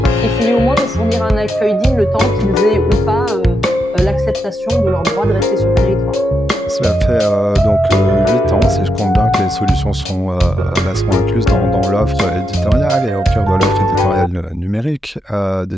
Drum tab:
CC |x---------------|----------------|----------------|----------------|
HH |--x-x-x-x-x-x-x-|x-x-x-x-x-x-x-x-|x-x-x-x-x-x-x-x-|x-x-x-x-x-x-x-x-|
SD |----r-------rr--|----r-------r---|----r-------r---|----r-------rr--|
BD |o------o--o-----|o--o--o---------|o------o--o-----|o--o--o---o-----|

CC |----------------|
HH |x-x-x-x-x-x-x-x-|
SD |----r-------r---|
BD |o------o--o-----|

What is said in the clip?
qui essayaient au moins de fournir un accueil digne le temps qu'ils aient ou pas euh, l'acceptation de leur droit de rester sur le territoire. Cela fait euh, donc euh, huit ans, si je compte bien, que les solutions sont, euh, bah, sont incluses dans, l'offre éditoriale et au cœur de l'offre éditoriale numérique de